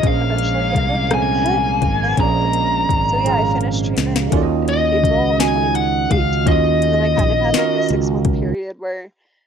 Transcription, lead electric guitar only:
X:1
M:6/8
L:1/8
Q:3/8=56
K:Ebdor
V:1 name="Lead electric guitar"
f3 a3 | b4 z2 | z e2 a g f | e4 z2 |]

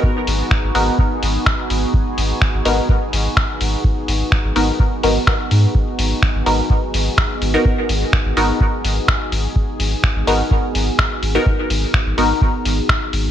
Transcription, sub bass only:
X:1
M:4/4
L:1/16
Q:1/4=126
K:G#m
V:1 name="Sub bass" clef=bass
z2 G,,, z2 G,,, G,,, z3 G,,, z3 G,,, z | z2 G,,, z2 G,,, G,,, z3 G,,, z3 G,,, z | z2 G,,, z2 G,,, G,,, z3 G,,, z3 G,, z | z2 G,,, z2 G,,, G,,, z3 G,,, z3 G,,, z |
z2 G,,, z2 G,,, G,,, z3 G,,, z3 G,,, z | z2 G,,, z2 G,,, G,,, z3 G,,, z3 G,,, z | z2 G,,, z2 G,,, G,,, z3 G,,, z3 G,,, z |]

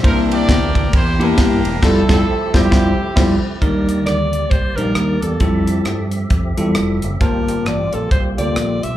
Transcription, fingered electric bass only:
X:1
M:4/4
L:1/8
Q:"Swing" 1/4=134
K:F
V:1 name="Fingered electric bass" clef=bass
C,,2 D,,2 E,,2 G,, E,,, | F,,, F,,, z F,,, F,,, z F,,, z | _E,,2 D,,2 C,, B,,, E,, =E,, | F,,2 G,,2 F,, E,, F,,, _G,,, |
G,,,2 A,,, B,,, C,, D,, B,,, =B,,, |]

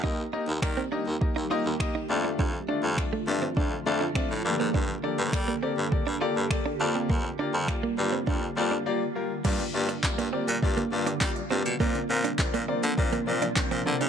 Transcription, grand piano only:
X:1
M:4/4
L:1/16
Q:1/4=102
K:Gm
V:1 name="Grand piano"
[B,EGe] z [B,EGe] z [B,EGd] z [B,EGe] z [B,EGe] z [B,EGe] z [B,EGe] z [A,DFd]2- | [A,DFd]2 [A,DFd] z [A,DFd] z [A,DFd] z [A,DFd] z [A,DFd] z [A,DFd] z [B,GAd]2- | [B,GAd]2 [B,GAd] z [B,GAd] z [B,GAd] z [B,GAd] z [B,GAd] z [B,GAd] z [B,FGd]2- | [B,FGd]2 [B,FGd] z [B,FGd] z [B,FGd] z [B,FGd] z [B,FGd] z [B,FGd] z [B,FGB] z |
[B,FGd] z [B,FGd] z [B,FGd] z [B,FGd] z [B,FGd] z [B,FGd] z [B,FGd] z [B,FGd] z | [CFBd] z [CFBf] z [CFBd] z [CFBd] z [CFBd] z [CFBd] z [CFBc] z [CFBd] z |]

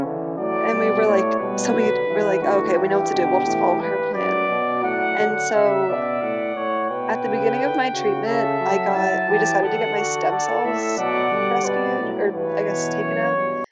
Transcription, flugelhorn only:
X:1
M:4/4
L:1/8
Q:1/4=88
K:D
V:1 name="Flugelhorn"
z d2 c B3 F | G3 B d2 f2 | e d2 c B3 F | A2 E G A F A2 |
[K:Bm] d2 B z B2 c2 |]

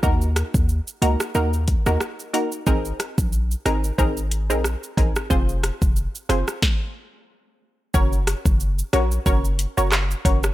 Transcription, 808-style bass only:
X:1
M:4/4
L:1/16
Q:"Swing 16ths" 1/4=91
K:Gblyd
V:1 name="808-style bass" clef=bass
E,,3 E,,2 z D,, z E,,3 E,, z4 | A,,,2 z B,,,3 A,,,2 A,,,3 B,,,2 z A,,, z | F,,,3 F,,,2 z G,,, z8 z | G,,,3 G,,,3 B,,,2 G,,,3 G,,,3 G,,,2 |]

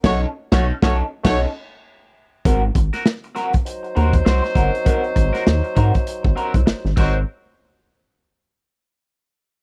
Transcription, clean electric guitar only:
X:1
M:4/4
L:1/16
Q:"Swing 16ths" 1/4=100
K:Abmix
V:1 name="Clean electric guitar"
[^C^D=A]2 z [CDA]2 [CDA]2 z [CDA]2 z6 | [CGB] z2 [CGB] z2 [CGB] z3 [CGB] z [CGc] z [CGB] z | [CGB] z2 [CGB] z2 [CGB] z3 [CGB] z3 [CGB] z | z16 |]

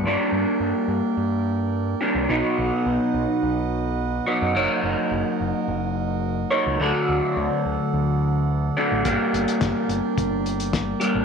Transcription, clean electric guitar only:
X:1
M:4/4
L:1/8
Q:1/4=107
K:G
V:1 name="Clean electric guitar"
[G,_B,DG]6- [G,B,DG] [G,B,DG] | [B,,F,B,^DF]6- [B,,F,B,DF] [B,,F,B,DF] | [F,^A,^D^A^c]6- [F,A,DAc] [F,A,DAc] | [D,F,A,DFd]6- [D,F,A,DFd] [D,F,A,DFd] |
[G,_B,DG]6- [G,B,DG] [G,B,DG] |]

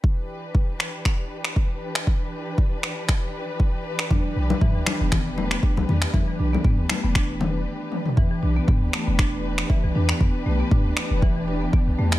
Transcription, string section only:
X:1
M:4/4
L:1/8
Q:"Swing 16ths" 1/4=118
K:Em
V:1 name="String section"
[E,DGB]8- | [E,DGB]8- | [E,DGB]8- | [E,DGB]8 |
[E,DGB]8- | [E,DGB]8 |]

